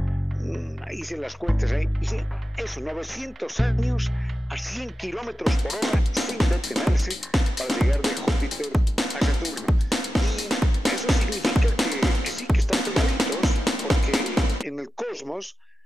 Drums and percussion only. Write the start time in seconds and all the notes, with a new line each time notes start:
0.07 ride
0.31 ride
0.54 ride
0.78 ride
1.01 ride
1.14 ride
1.25 open hi-hat
1.48 ride
1.72 ride
1.95 ride
2.07 snare
2.19 ride
2.31 snare
2.42 ride
2.54 ride
2.66 ride
2.89 ride
3.12 ride
3.36 ride
3.59 ride
3.83 ride
4.06 ride
4.29 ride
4.53 ride
4.76 ride
4.89 ride
5.00 open hi-hat
5.23 ride
5.46 kick, snare
5.59 closed hi-hat
5.70 open hi-hat
5.82 snare, closed hi-hat
5.93 kick
6.06 closed hi-hat
6.17 snare, open hi-hat
6.29 closed hi-hat
6.40 kick, snare
6.53 closed hi-hat
6.64 open hi-hat
6.76 snare, closed hi-hat
6.87 kick
6.99 closed hi-hat
7.10 open hi-hat
7.23 closed hi-hat
7.34 kick, snare
7.46 closed hi-hat
7.57 open hi-hat
7.70 snare, closed hi-hat
7.81 kick
7.93 closed hi-hat
8.04 snare, open hi-hat
8.17 closed hi-hat
8.28 kick, snare
8.40 closed hi-hat
8.51 open hi-hat
8.64 closed hi-hat
8.75 kick
8.87 closed hi-hat
8.98 snare, open hi-hat
9.10 closed hi-hat
9.21 kick, snare
9.34 closed hi-hat
9.45 open hi-hat
9.57 closed hi-hat
9.68 kick
9.81 closed hi-hat
9.92 snare, open hi-hat
10.04 closed hi-hat
10.15 kick, snare
10.28 closed hi-hat
10.38 open hi-hat
10.51 snare, closed hi-hat
10.62 kick
10.74 closed hi-hat
10.85 snare, open hi-hat
10.98 closed hi-hat
11.09 kick, snare
11.21 closed hi-hat
11.32 open hi-hat
11.45 snare, closed hi-hat
11.56 kick
11.68 closed hi-hat
11.79 snare, open hi-hat
11.92 closed hi-hat
12.03 kick, snare
12.15 closed hi-hat
12.26 open hi-hat
12.38 closed hi-hat
12.50 kick
12.62 closed hi-hat
12.73 snare, open hi-hat
12.85 closed hi-hat
12.96 kick, snare
13.09 closed hi-hat
13.20 snare, open hi-hat
13.32 closed hi-hat
13.43 kick, snare
13.56 closed hi-hat
13.67 snare, open hi-hat
13.79 closed hi-hat
13.90 kick, snare
14.03 closed hi-hat
14.14 snare, open hi-hat
14.26 closed hi-hat
14.37 kick, snare
14.50 closed hi-hat